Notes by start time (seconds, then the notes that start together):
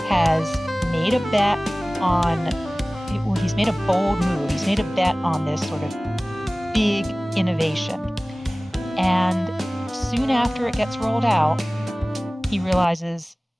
Already playing: G3 A3 D4 C5
0.00 D4 G4
0.11 A1 D5
0.26 C4 C5, kick, snare, ride
0.39 D5
0.54 G2, kick, ride
0.67 C5
0.82 A1 B3, kick, ride
1.10 G1 G3 B3 C4 E4 B4, snare, ride
1.24 A4
1.38 E4 G4, ride
1.66 D4, snare, ride
1.82 F4
1.95 G3 B3 C4 E4, ride
2.09 A1 E4
2.23 C4 G4, kick, ride
2.38 F4
2.51 E2 E4, kick, ride
2.66 D4
2.79 A1 C4, kick, ride
2.94 C4
3.07 A1, ride
3.36 G3 A3 D4 E4, snare, ride
3.64 D4 A4, snare, ride
3.78 G4
3.92 G3 A3 D4 E4 A4, ride
4.07 A1
4.21 C4 G4, snare
4.35 E4
4.49 G2, snare
4.63 snare
4.77 A2 G3 C4 E4 B4, kick, closed hi-hat
5.05 G2, closed hi-hat
5.33 E4, closed hi-hat
5.61 G3 B3 C4 D4 E4, snare, closed hi-hat
5.91 F4, closed hi-hat
6.04 A2
6.18 C4 G4, kick, closed hi-hat
6.47 E2 F4, kick, closed hi-hat
6.75 A2 G3 A3 C4 D4 E4, kick, closed hi-hat
7.04 A2, closed hi-hat
7.32 E4, closed hi-hat
7.60 G3 A3 D4 E4, snare, closed hi-hat
7.89 closed hi-hat
8.04 A2
8.17 C4, kick, closed hi-hat
8.45 G2, kick, closed hi-hat
8.74 A2 G3 B3 C4 E4, kick, closed hi-hat
9.02 G2, closed hi-hat
9.31 E4, closed hi-hat
9.59 G3 B3 C4 D4, snare, closed hi-hat
9.88 B3, closed hi-hat
10.02 A2
10.17 A3 C4, kick, closed hi-hat
10.44 E2 B3, kick, closed hi-hat
10.73 A2 C4, kick, closed hi-hat
11.01 A2, closed hi-hat
11.30 G3 A3 D4 E4, closed hi-hat
11.59 D4, snare, closed hi-hat
11.87 G3 A3 D4 E4, closed hi-hat
12.01 A2
12.15 C4, closed hi-hat
12.44 G2, kick, closed hi-hat
12.72 A2 G3 B3 C4 E4, kick, closed hi-hat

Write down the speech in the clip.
has made a bet on, or he's made a bold move. He's made a bet on this sort of big innovation. And soon after it gets rolled out, he realizes